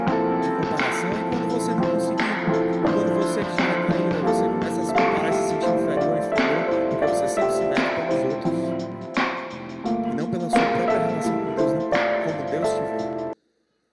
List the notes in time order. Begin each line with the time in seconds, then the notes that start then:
0.07 F1 F3 C4 E4 A4, kick, closed hi-hat
0.12 A4
0.42 closed hi-hat
0.63 kick, closed hi-hat
0.77 finger snap, snare, closed hi-hat
0.99 closed hi-hat
1.12 kick, closed hi-hat
1.32 E1, kick, closed hi-hat
1.49 closed hi-hat
1.69 closed hi-hat
1.78 F3 C4 E4
1.83 C5, kick, closed hi-hat
2.02 closed hi-hat
2.17 finger snap, snare, closed hi-hat
2.38 closed hi-hat
2.47 F3 C4 E4
2.52 F1 A4, closed hi-hat
2.72 closed hi-hat
2.83 E3 C4 D4 E4
2.87 D1 D3 F3 C5, kick, closed hi-hat
3.21 closed hi-hat
3.42 kick, closed hi-hat
3.56 finger snap, snare, closed hi-hat
3.88 F3 D4 E4, kick, closed hi-hat
3.93 C5, snare
4.10 F1, kick, closed hi-hat
4.21 G3 A#3 F4
4.27 G1 A4, closed hi-hat
4.61 kick, closed hi-hat
4.81 closed hi-hat
4.89 E5
4.95 F1 G3 F4 E5 F5, finger snap, snare, closed hi-hat
5.00 A4
5.16 kick, closed hi-hat
5.28 G4 E5, closed hi-hat
5.50 closed hi-hat
5.63 F1 G3 A3 E4 C5, closed hi-hat
5.97 F4 D5, closed hi-hat
6.22 closed hi-hat
6.32 E5, closed hi-hat
6.36 A4, finger snap, snare
6.57 G1, closed hi-hat
6.67 C5, closed hi-hat
6.71 G1 E4
6.90 closed hi-hat
7.02 D5
7.06 F4, closed hi-hat
7.27 closed hi-hat
7.37 E5, closed hi-hat
7.41 F1 G4
7.60 closed hi-hat
7.74 finger snap, snare, closed hi-hat
7.96 closed hi-hat
8.08 E1 E4 C5, closed hi-hat
8.30 closed hi-hat
8.45 D1 F3 C4 E4, closed hi-hat
8.64 closed hi-hat
8.79 closed hi-hat
9.01 closed hi-hat
9.14 finger snap, snare, closed hi-hat
9.36 F1, closed hi-hat
9.50 F1, closed hi-hat
9.69 closed hi-hat
9.84 G1 A3 A#3 F4, closed hi-hat
10.20 closed hi-hat
10.40 closed hi-hat
10.53 F#1 G#3 A#3 F4 A#4 F5, finger snap, snare, closed hi-hat
10.88 D#1 A4 E5, closed hi-hat
11.09 closed hi-hat
11.23 F1 G3 A3 E4, closed hi-hat
11.57 E4 C5, closed hi-hat
11.79 closed hi-hat
11.92 F4 D5, finger snap, snare, closed hi-hat
12.15 G1
12.28 G1, closed hi-hat
12.47 closed hi-hat
12.63 A4 E5, closed hi-hat
12.98 F1, closed hi-hat
13.18 closed hi-hat